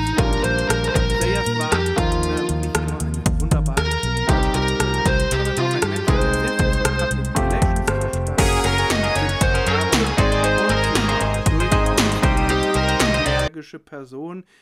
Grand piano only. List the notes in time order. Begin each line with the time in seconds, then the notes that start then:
0.17 G3 A#3 C#4 F4
0.25 D4
1.96 F3 A#3 D#4 F4
4.28 G3 C4 D#4 G4
6.07 G#3 C4 D#4 G#4
7.35 A3 C4 F4 G4
7.87 C5
8.37 A#3 C#4 F#4 G#4
10.17 G#3 C4 D#4 G#4
11.71 G#3 C4 D#4 G#4
12.22 G3 C4 D#4 G4